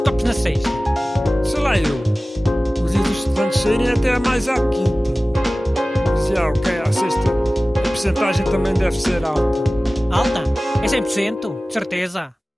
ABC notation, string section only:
X:1
M:4/4
L:1/16
Q:"Swing 16ths" 1/4=100
K:Bbm
V:1 name="String section"
z16 | z3 [DAc] z2 [DAc] z8 z | z3 [DAc] z2 [DAc] z6 z [CGB] z | z3 [DAc] z2 [DAc] z8 z |
z3 [DAc] z2 [DAc] z8 z |]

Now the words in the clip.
copos na sexta? Sei lá eu. O dia dos estudantes saírem até é mais à quinta. Mas já, ok, à sexta a percentagem também deve ser alta. Alta? É 100%, de certeza.